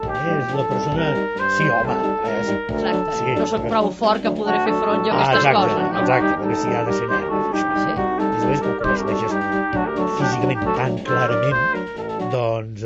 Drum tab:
SD |-o--oooo|--o-o-o-|--o-o-o-|--o-o-o-|
BD |o-------|o-------|o-------|o-------|

SD |-oo-oooo|--------|--------|--------|
BD |o-------|--------|--------|--------|

SD |--------|--ooooo-|--ooooo-|--ooooo-|
BD |--------|o-------|o-------|o-------|

SD |-ooooooo|--oooooo|
BD |o-------|o-------|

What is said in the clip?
Eh? És la persona... Sí, home, a veure si... Exacte. Sí, no sóc prou fort que podré fer front jo a Ah, aquestes exacte, coses, no? Exacte, a veure si ha de ser nervis, això. Sí. No? A més a més, quan ho percebeixes físicament tan clarament, doncs,